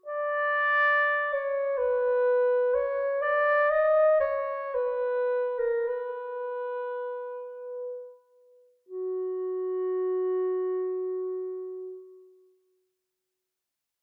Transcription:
0.06 1.35 D5 medium
1.33 1.79 C#5 medium
1.78 2.76 B4 medium
2.74 3.23 C#5 medium
3.22 3.72 D5 medium
3.70 4.20 D#5 medium
4.20 4.76 C#5 medium
4.74 5.60 B4 medium
5.58 5.89 A#4 soft
5.88 8.04 B4 soft
8.89 12.00 F#4 soft

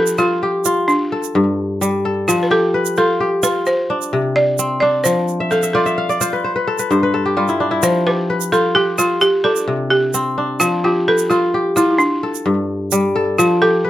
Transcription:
0.00 0.93 F3 medium
0.00 0.94 D4 medium
0.00 0.42 G4 medium
0.00 0.19 A4 medium
0.00 1.19 B4 medium
0.07 shaker medium
0.18 0.90 F4 medium
0.18 0.65 F4 medium
0.18 shaker soft
0.43 1.84 G4 medium
0.65 2.17 F4 medium
0.65 shaker medium
0.88 2.00 D4 medium
0.88 shaker soft
1.12 2.05 A4 medium
1.23 shaker soft
1.35 2.32 G2 medium
1.81 2.32 G3 medium
1.81 shaker medium
2.05 3.37 A4 medium
2.28 3.71 F3 medium
2.28 2.44 F4 medium
2.28 shaker medium
2.43 2.50 B4 medium
2.51 3.20 G4 medium
2.51 2.94 A4 medium
2.74 3.97 B4 medium
2.85 shaker medium
2.96 3.43 F4 medium
2.96 3.45 A4 medium
2.96 shaker soft
3.20 4.62 G4 medium
3.43 4.94 F4 medium
3.43 3.65 B4 medium
3.43 shaker medium
3.66 4.38 C5 medium
3.66 shaker soft
3.90 4.82 D4 medium
4.02 shaker soft
4.13 5.10 C3 medium
4.36 4.79 D5 medium
4.59 6.39 C4 medium
4.59 shaker medium
4.80 6.50 D4 medium
4.80 5.05 D5 medium
5.04 6.49 F3 medium
5.04 5.48 C5 medium
5.04 shaker medium
5.28 shaker soft
5.40 5.62 E5 medium
5.51 5.72 A4 medium
5.51 5.92 F5 medium
5.51 shaker soft
5.63 5.85 E5 medium
5.63 shaker medium
5.73 6.20 F4 medium
5.73 6.63 A4 medium
5.73 6.09 D5 medium
5.86 6.27 E5 medium
5.86 shaker soft
5.98 6.98 F5 medium
6.09 7.20 D5 medium
6.09 shaker soft
6.21 7.37 F4 medium
6.21 6.44 C5 medium
6.21 shaker medium
6.33 6.55 B4 medium
6.44 6.85 C5 medium
6.56 6.79 B4 medium
6.67 7.13 A4 medium
6.79 7.03 B4 medium
6.79 shaker soft
6.91 7.88 G2 medium
6.91 8.10 C5 medium
6.91 shaker soft
7.03 8.26 B4 medium
7.14 8.46 A4 medium
7.26 8.06 G4 medium
7.37 7.88 G3 medium
7.37 7.77 F4 medium
7.48 7.71 E4 medium
7.48 shaker soft
7.60 9.28 D4 medium
7.71 8.58 E4 medium
7.83 9.27 F3 medium
7.83 8.05 C5 loud
7.83 shaker medium
8.07 8.75 G4 medium
8.07 8.49 B4 medium
8.30 9.53 B4 medium
8.41 shaker medium
8.52 8.98 F4 medium
8.52 8.74 A4 medium
8.52 shaker soft
8.75 8.99 G4 loud
8.75 10.17 G4 medium
8.98 9.22 F4 medium
8.98 10.50 F4 medium
8.98 shaker medium
9.21 9.32 G4 loud
9.21 shaker soft
9.44 10.37 D4 medium
9.44 9.87 A4 medium
9.56 shaker soft
9.68 10.65 C3 medium
9.90 10.62 G4 medium
10.14 11.14 C4 medium
10.14 shaker medium
10.38 12.06 D4 medium
10.60 12.04 F3 medium
10.60 10.83 F4 medium
10.60 shaker medium
10.84 11.05 F4 medium
10.84 11.54 G4 medium
11.08 11.29 A4 medium
11.08 12.31 B4 medium
11.18 shaker soft
11.30 11.77 F4 medium
11.30 11.76 F4 medium
11.30 shaker soft
11.54 12.95 G4 medium
11.76 11.89 E4 medium
11.76 13.28 F4 medium
11.76 shaker medium
11.91 11.98 E4 medium
11.98 13.10 D4 medium
11.98 shaker soft
12.23 13.15 A4 medium
12.35 shaker soft
12.46 13.42 G2 medium
12.92 13.42 G3 medium
12.92 shaker medium
13.16 13.89 A4 medium
13.38 13.89 F3 medium
13.38 13.62 F4 medium
13.38 shaker medium
13.62 13.89 G4 medium
13.62 13.89 A4 medium
13.85 13.89 B4 medium

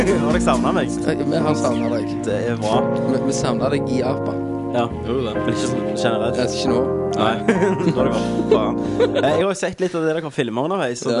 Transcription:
0.00 0.11 G#3 soft
0.00 0.10 D#4 soft
0.00 0.09 F4 soft
0.00 0.11 D#5 soft
0.07 0.92 A#1 medium
0.07 1.36 A#2 soft
0.07 1.35 F3 soft
0.07 2.23 A#3 soft
0.07 0.99 A#3 medium
0.07 2.24 D4 soft
0.07 1.00 D4 medium
0.07 1.00 F4 medium
0.07 2.24 F4 medium
0.07 1.00 D5 medium
0.96 1.36 G#1 medium
1.39 2.23 G#1 medium
1.39 2.30 A#3 medium
1.39 2.30 D4 soft
1.39 2.31 F4 soft
1.39 2.31 A#4 medium
2.27 2.68 A1 medium
2.71 3.55 A#1 medium
2.71 3.99 A#2 soft
2.71 3.99 C#3 soft
2.71 3.63 G#3 medium
2.71 3.99 G#3 soft
2.71 3.63 C#4 medium
2.71 3.59 F4 medium
2.71 3.63 F4 medium
2.71 3.99 G#4 medium
2.71 3.64 A#4 medium
2.71 3.99 C5 soft
2.71 3.62 C#5 medium
3.59 3.99 G#1 medium
3.59 4.87 C#4 soft
3.59 4.87 F4 soft
3.59 4.95 A#4 medium
4.02 4.86 G#1 medium
4.02 4.94 G#3 soft
4.02 4.94 C#4 soft
4.02 4.95 F4 soft
4.02 4.95 A#4 soft
4.90 5.31 E1 medium
4.90 5.36 G#4 medium
5.34 6.18 F1 medium
5.34 6.25 G#3 medium
5.34 7.94 G#3 soft
5.34 6.26 D#4 soft
5.34 7.06 D#4 soft
5.34 6.26 F4 medium
5.34 7.06 F4 medium
5.34 7.93 G4 soft
5.34 7.06 C5 medium
5.34 6.26 C5 medium
6.22 6.62 F1 medium
6.65 7.49 F1 medium
6.65 6.72 G3 soft
6.65 7.57 D#4 medium
6.65 7.58 F4 medium
6.65 7.58 G4 medium
6.72 7.60 G#3 medium
7.11 7.51 F5 medium
7.54 7.94 A1 medium
7.54 7.95 A#5 medium
7.97 8.80 A#1 medium
7.97 9.25 A#2 soft
7.97 9.24 G#3 soft
7.97 8.89 G#3 medium
7.97 9.24 C4 soft
7.97 9.25 D4 medium
7.97 8.89 D4 medium
7.97 9.25 F4 medium
7.97 8.89 F4 medium
7.97 8.88 A#4 medium
7.97 8.90 A#4 medium
8.84 9.25 G#1 medium
8.84 9.29 G4 medium
9.28 9.41 G#1 medium
9.28 9.41 G#3 soft
9.28 9.41 D4 soft
9.28 9.41 F4 medium
9.28 9.41 F4 soft
9.28 9.41 C5 medium

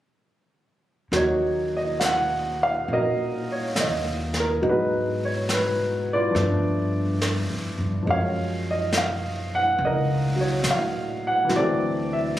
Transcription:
1.12 2.83 D#2 medium
1.12 4.61 F#3 soft
1.12 4.61 A#3 soft
1.12 2.87 C#4 soft
1.12 brush sweep soft
1.12 snare soft
1.16 2.86 D#4 medium
1.16 2.86 F#4 medium
1.16 1.70 C#5 medium
1.77 1.99 D#5 medium
2.00 2.02 F5 medium
2.00 snare soft
2.00 hi-hat pedal soft
2.04 2.63 F#5 medium
2.63 2.90 F5 medium
2.88 3.71 A#2 medium
2.88 4.61 C#4 soft
2.88 4.62 D#4 soft
2.88 4.63 F#4 soft
2.88 brush sweep soft
2.93 4.38 A#4 medium
2.93 3.44 D#5 medium
3.52 3.78 C#5 medium
3.75 4.58 D#2 medium
3.75 snare soft
3.75 hi-hat pedal soft
3.80 4.32 D#5 medium
4.34 snare soft
4.40 4.63 A#4 medium
4.62 6.31 G#2 medium
4.62 6.34 F#3 soft
4.62 6.34 G#3 soft
4.62 6.35 B3 soft
4.62 4.68 D#4 medium
4.62 brush sweep soft
4.69 6.34 D#4 medium
4.69 6.34 F#4 medium
4.69 5.20 B4 medium
5.25 5.49 C#5 medium
5.49 snare soft
5.49 hi-hat pedal soft
5.53 6.05 B4 medium
6.13 7.78 F4 medium
6.13 7.77 B4 medium
6.13 7.78 D5 medium
6.31 8.01 F3 medium
6.31 8.06 A3 soft
6.35 7.45 G2 medium
6.35 8.08 B3 medium
6.35 brush sweep soft
6.35 snare soft
6.41 8.09 D4 medium
7.22 snare soft
7.22 hi-hat pedal soft
7.50 7.76 A2 soft
7.79 8.04 G2 medium
8.03 11.47 F3 soft
8.03 11.49 G#3 soft
8.07 9.74 F#2 medium
8.07 9.85 A#4 soft
8.07 8.68 F5 medium
8.07 brush sweep soft
8.13 11.53 C#4 soft
8.13 9.77 C#5 medium
8.71 8.93 D#5 medium
8.93 snare soft
8.93 hi-hat pedal soft
8.98 9.48 F5 medium
9.55 9.81 F#5 loud
9.78 10.60 C#2 medium
9.78 brush sweep soft
9.85 11.50 A#4 medium
9.85 10.35 D#5 medium
10.36 11.48 F#3 soft
10.41 10.67 C#5 medium
10.63 11.45 A2 medium
10.63 snare soft
10.63 hi-hat pedal soft
10.71 11.26 F5 medium
11.27 11.50 F#5 medium
11.45 12.39 E3 medium
11.49 12.39 D2 medium
11.49 12.39 F#3 soft
11.49 12.39 A3 soft
11.49 brush sweep soft
11.49 snare soft
11.56 12.39 C4 medium
11.56 12.39 F#4 medium
11.56 12.39 A4 medium
11.56 12.13 D5 medium
12.13 12.37 E5 medium

